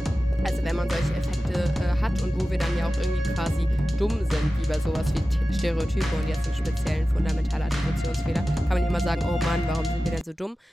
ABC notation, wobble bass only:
X:1
M:4/4
L:1/8
Q:"Swing 16ths" 1/4=141
K:Bbm
V:1 name="Wobble bass" clef=bass
B,,,6- B,,, z | B,,,6- B,,, B,,, | B,,,6- B,,, F,,, | B,,,6- B,,, B,,, |
B,,,6- B,,, z | B,,,6- B,,, B,,, |]